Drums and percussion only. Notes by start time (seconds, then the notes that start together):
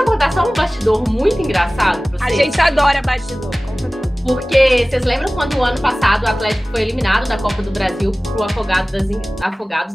0.07 kick, closed hi-hat
0.20 open hi-hat
0.32 open hi-hat
0.45 closed hi-hat
0.56 kick, clap, closed hi-hat
0.70 closed hi-hat
0.81 open hi-hat
0.95 closed hi-hat
1.06 kick, closed hi-hat
1.19 closed hi-hat
1.31 open hi-hat
1.44 closed hi-hat
1.55 kick, clap, closed hi-hat
1.69 closed hi-hat
1.80 open hi-hat
1.94 closed hi-hat
2.05 kick, closed hi-hat
2.19 closed hi-hat
2.29 open hi-hat
2.43 closed hi-hat
2.54 kick, clap, closed hi-hat
2.68 closed hi-hat
2.79 open hi-hat
2.93 closed hi-hat
3.04 kick, closed hi-hat
3.18 closed hi-hat
3.29 open hi-hat
3.42 closed hi-hat
3.53 kick, clap, closed hi-hat
3.67 closed hi-hat
3.78 open hi-hat
3.92 closed hi-hat
4.03 kick, closed hi-hat
4.17 open hi-hat
4.28 open hi-hat
4.42 closed hi-hat
4.53 kick, clap, closed hi-hat
4.66 closed hi-hat
4.78 open hi-hat
4.91 closed hi-hat
5.02 kick, closed hi-hat
5.16 closed hi-hat
5.27 open hi-hat
5.41 closed hi-hat
5.51 kick, clap, closed hi-hat
5.65 clap, closed hi-hat
5.77 open hi-hat
5.90 closed hi-hat
6.02 kick, closed hi-hat
6.15 closed hi-hat
6.26 open hi-hat
6.40 closed hi-hat
6.51 kick, clap, closed hi-hat
6.65 closed hi-hat
6.76 open hi-hat
6.90 closed hi-hat
7.01 kick, closed hi-hat
7.14 closed hi-hat
7.25 open hi-hat
7.39 closed hi-hat
7.50 kick, clap, closed hi-hat
7.64 closed hi-hat
7.75 open hi-hat
7.89 closed hi-hat
8.00 kick, closed hi-hat
8.13 open hi-hat
8.25 open hi-hat
8.38 closed hi-hat
8.49 kick, clap, closed hi-hat
8.63 closed hi-hat
8.75 open hi-hat
8.88 closed hi-hat
8.99 kick, closed hi-hat
9.13 closed hi-hat
9.24 open hi-hat
9.38 closed hi-hat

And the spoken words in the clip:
eu contar só um bastidor muito engraçado para vocês. A gente adora bastidor, conta tudo. Porque vocês lembram quando o ano passado o Atlético foi eliminado da Copa do Brasil para o Afogado das, Afogados